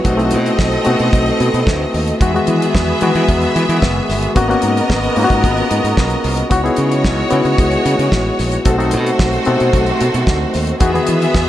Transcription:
Already playing: B4
0.04 B1 C3 A3 C4 D#4 F#4 A4 D#5, kick, closed hi-hat
0.17 A3 C4 D#4 E4, closed hi-hat
0.25 F#4
0.31 B2, closed hi-hat
0.46 closed hi-hat
0.59 B1, kick, snare
0.72 closed hi-hat
0.84 B2 A3 C4 D#4 F#4, closed hi-hat
0.99 B2, closed hi-hat
1.13 B1, kick, closed hi-hat
1.26 closed hi-hat
1.40 B2, closed hi-hat
1.54 B2, closed hi-hat
1.67 D2, kick, snare
1.94 D#2, open hi-hat
2.07 closed hi-hat
2.20 E2 D#3 G#3 B3 D#4 F#4 G#4 E5, kick, closed hi-hat
2.34 D#3 G#3 B3 F#4, closed hi-hat
2.47 E3, closed hi-hat
2.62 closed hi-hat
2.75 E2, kick, snare
3.01 D#3 E3 G#3 B3 F#4, closed hi-hat
3.15 E3, closed hi-hat
3.29 E2, kick, closed hi-hat
3.42 closed hi-hat
3.56 E3, closed hi-hat
3.69 E3, closed hi-hat
3.82 F#1, kick, snare
4.09 G1, snare, open hi-hat
4.22 closed hi-hat
4.35 G#1 B2 C#3 A#3 B3 C#4 F#4 A#4 D#5, kick, closed hi-hat
4.49 A#3 B3 C#4 F#4, closed hi-hat
4.62 G#2, closed hi-hat
4.77 closed hi-hat
4.90 G#1, kick, snare
5.04 closed hi-hat
5.16 G#2 A#3 B3 C#4 F4, open hi-hat
5.24 F#4
5.30 G#2, kick, closed hi-hat
5.44 G#1, kick, closed hi-hat
5.57 closed hi-hat
5.71 G#2, closed hi-hat
5.84 G#2, closed hi-hat
5.97 B1, kick, snare
6.10 closed hi-hat
6.24 C2, open hi-hat
6.37 closed hi-hat
6.50 C#2 E3 F#3 G#3 B3 D#4 E4 F#4 C#5 D#5, kick, closed hi-hat
6.64 B3 D#4 E4 G#4, closed hi-hat
6.76 C#3, closed hi-hat
6.91 closed hi-hat
7.04 C#2, kick, snare
7.30 C#3 B3 D#4 E4 F#4, closed hi-hat
7.45 C#3, closed hi-hat
7.58 C#2, kick, closed hi-hat
7.71 closed hi-hat
7.85 C#3, closed hi-hat
7.99 C#3, closed hi-hat
8.12 A1, kick, snare
8.39 A#1, snare, open hi-hat
8.52 closed hi-hat
8.65 B1 C3 D#3 A3 C4 D#4 F#4 A4 C5, kick, closed hi-hat
8.78 C4 D#4 F#4 A4, closed hi-hat
8.91 B2, closed hi-hat
9.06 closed hi-hat
9.19 B1, kick, snare
9.33 closed hi-hat
9.45 B2 C4 D#4 F#4 A4, closed hi-hat
9.60 B2, closed hi-hat
9.73 B1, kick, closed hi-hat
9.86 closed hi-hat
10.01 B2, closed hi-hat
10.14 B2, closed hi-hat
10.27 D2, kick, snare
10.54 D#2, snare, open hi-hat
10.67 closed hi-hat
10.80 E2 F#3 G#3 B3 D#4 F#4 G#4 E5, kick, closed hi-hat
10.94 D#3 B3 F#4 G#4, closed hi-hat
11.07 E3, closed hi-hat
11.22 closed hi-hat
11.35 E2, kick, snare

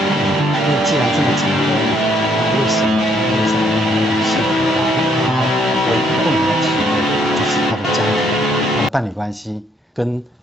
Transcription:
Already playing: D4 G4
0.08 G2 D3 G3 A#3 D4 G4
0.40 muted overdriven electric guitar stroke
0.54 G3 A#3 D4 G4
0.84 G3 A#3 D4 G4
0.98 G3 A#3 D4 G4
1.29 G2 D3 G3 A#3 D4 G4
1.45 G3 A#3 D4 G4
1.60 G3 A#3 D4 G4
1.75 G3 A#3 D4 G4
1.91 A2 E3 A3 C4 E4
2.07 A3 C4 E4
2.20 E3 A3 C4
2.25 E4
2.51 A2 E3 A3 C4 E4
2.84 muted overdriven electric guitar stroke
2.98 A3 C4 E4
3.29 A3 C4 E4
3.45 E3 A3 C4 E4
3.74 A2 E3 A3 C4 E4
3.91 A3 C4 E4
4.04 E3 A3 C4 E4
4.21 A3 C4 E4
4.36 C3 E3 G3 C4 E4
4.50 G3 C4 E4
4.66 E3 G3 C4 E4
4.96 C3 E3 G3 C4 E4
5.27 muted overdriven electric guitar stroke
5.41 G3 C4 E4
5.72 G3 C4 E4
5.86 E3 G3 C4 E4
6.17 C3 E3 G3 C4 E4
6.32 G3 C4 E4
6.48 E3 G3 C4 E4
6.64 G3 C4 E4
6.78 D3 A3 C4 F#4
6.94 C4 F#4
6.98 A3
7.08 D3 A3 C4 F#4
7.38 D3 A3 C4 F#4
7.70 muted overdriven electric guitar stroke
7.85 A3 C4 F#4
8.15 A3 C4 F#4
8.30 D3 A3 C4 F#4
8.60 D3 A3 C4 F#4
8.77 A3 C4 F#4

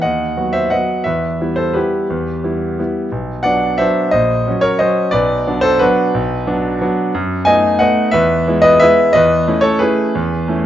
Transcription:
0.02 D#2 D#5 F#5
0.37 F#3 B3 F#4
0.53 C5 E5
0.70 F#3 B3 F#4 D#5 F#5
1.04 E2 B4 E5
1.41 G3 B3 E4
1.56 A4 C5
1.74 G3 B3 E4 G4 B4
2.10 E2
2.44 G3 B3 E4
2.79 G3 B3 E4
3.12 B1
3.43 F#3 B3 D4 D5 F#5
3.78 F#3 B3 D4 C5 E5
4.11 A#1 C5 D#5
4.47 F#3 C#4
4.61 A#4 C#5
4.79 F#3 C#4 C5 D#5
5.11 B1 B4 D5
5.47 F#3 B3 D4
5.61 A4 C5
5.79 F#3 B3 D4 F#4 B4
6.14 B1
6.46 F#3 B3 D4
6.81 F#3 B3 D4
7.14 F#2
7.45 A3 B3 D#4 D#5 G#5
7.79 A3 B3 D#4 D#5 F#5
8.11 E2 B4 E5
8.47 G#3 B3 E4
8.62 B4 D#5
8.80 G#3 B3 E4 B4 E5
9.13 E2 B4 D#5
9.47 A3 C#4 E4
9.61 A4 C#5
9.79 A3 C#4 E4 G#4 B4
10.15 E2
10.48 A3 C#4 E4

